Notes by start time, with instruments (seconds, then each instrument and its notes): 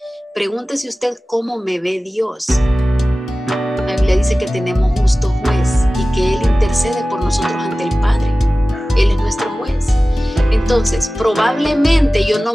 Already playing: soft synth lead D5
2.48 sub bass B1, grand piano B2 B3 F#4 A4, steel-string acoustic guitar B2, kick, closed hi-hat
2.53 grand piano D5
2.79 steel-string acoustic guitar A3
2.99 steel-string acoustic guitar D4, closed hi-hat
3.28 sub bass B1, steel-string acoustic guitar F#4
3.47 grand piano B2 B3 F#4 A4, steel-string acoustic guitar D4, soft synth lead D5, clap, closed hi-hat
3.51 grand piano D5
3.77 sub bass B1, steel-string acoustic guitar F#4, cross-stick
3.98 sub bass B1, steel-string acoustic guitar A3, kick, closed hi-hat
4.26 steel-string acoustic guitar D4
4.47 steel-string acoustic guitar B2, soft synth lead E5, closed hi-hat
4.75 sub bass A1, steel-string acoustic guitar A3, kick
4.91 soft synth lead F5
4.96 sub bass A1, steel-string acoustic guitar D4, soft synth lead F#5, kick, closed hi-hat
5.25 steel-string acoustic guitar F#4
5.43 sub bass B1, grand piano B2 B3 D#4 A4, steel-string acoustic guitar B2, clap, closed hi-hat
5.48 grand piano C#5
5.74 sub bass B1, steel-string acoustic guitar D#4, kick
5.94 sub bass D#1, steel-string acoustic guitar A3, soft synth lead A5, open hi-hat
6.23 steel-string acoustic guitar C#4
6.42 sub bass E1, grand piano E3 B3 F#4 G#4, steel-string acoustic guitar E3, soft synth lead G#5, kick, closed hi-hat
6.46 grand piano D5
6.72 steel-string acoustic guitar B3
6.93 steel-string acoustic guitar D4, closed hi-hat
7.21 sub bass F#1, steel-string acoustic guitar G#4
7.40 grand piano E3 B3 F#4 G#4, steel-string acoustic guitar D4, clap, closed hi-hat
7.45 grand piano B4
7.71 steel-string acoustic guitar G#4, cross-stick
7.91 sub bass G#1, steel-string acoustic guitar B3, kick, closed hi-hat
8.20 steel-string acoustic guitar D4
8.40 steel-string acoustic guitar E3, kick, closed hi-hat
8.69 steel-string acoustic guitar B3
8.90 sub bass F#1, steel-string acoustic guitar D4, grand piano B5, kick, closed hi-hat
9.18 steel-string acoustic guitar G#4, grand piano A5
9.39 steel-string acoustic guitar D4, grand piano G#5, clap, closed hi-hat
9.67 sub bass E1, steel-string acoustic guitar G#4
9.88 sub bass D#1, steel-string acoustic guitar B3, grand piano F#5, kick, open hi-hat
10.17 steel-string acoustic guitar D4
10.36 sub bass E1, grand piano E3 E4 G4 B4, steel-string acoustic guitar E3, kick, closed hi-hat
10.40 grand piano C5
10.66 steel-string acoustic guitar A3
10.86 steel-string acoustic guitar C4, closed hi-hat
11.15 sub bass F#1, steel-string acoustic guitar G4
11.34 grand piano E3 E4 G4 B4, steel-string acoustic guitar C4, soft synth lead D5, clap, closed hi-hat
11.38 grand piano C5
11.64 sub bass F#1, steel-string acoustic guitar G4, cross-stick
11.85 sub bass F#1, steel-string acoustic guitar A3, kick, closed hi-hat
12.13 steel-string acoustic guitar C4
12.34 steel-string acoustic guitar E3, soft synth lead E5, closed hi-hat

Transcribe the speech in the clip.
Pregúntese usted cómo me ve Dios. La Biblia dice que tenemos justo juez y que Él intercede por nosotros ante el Padre. Él es nuestro juez. Entonces, probablemente yo no